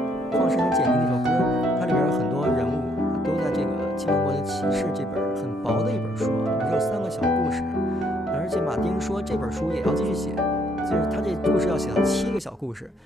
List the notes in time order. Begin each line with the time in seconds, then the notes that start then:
Already playing: C3 A3 C4 A4 C5 D5 E5
0.32 A3 B3 C4 E5
0.59 A5
0.72 G5
0.85 B2 D#5 G5
1.25 F#5
1.39 F#3 B3 D#4
1.63 E5
1.90 F#3 B3 D#4 F#5
2.43 G4 E5
2.47 E2
2.97 G3 D4 E4
3.25 C5
3.38 B4
3.51 G3 D4 E4 C5
3.79 C5
4.08 G2 B4 D5 G5
4.49 F#5
4.62 G3 B3 D4 G4 B4 E5
5.15 G4 B4 D5
5.68 A2 A4 D5
6.20 A3 C4 E4 C5
6.46 E5
6.60 F#5
6.72 A4 C5 E5
7.21 E2 B4 G5
7.74 G3 E4 F#4
8.01 F#5
8.27 E5
8.52 G4 A4 D5
8.77 D2
9.31 D2
9.57 C5
9.70 B4
9.84 F#3 A3 D4 F#4 A4 C5
10.37 D5 G5
10.78 F#5
10.91 D2 A4 E5
11.44 F#3 A3 D4 F#4 A4 D5
11.96 C2 G4 A4 D5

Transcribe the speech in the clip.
《荒石城简尼》那首歌，它里边有很多人物啊都在这个《七王国的骑士》这本很薄的一本书啊，里边只有三个小故事，而且马丁说这本书也要继续写。就是他这故事要写到七个小故事，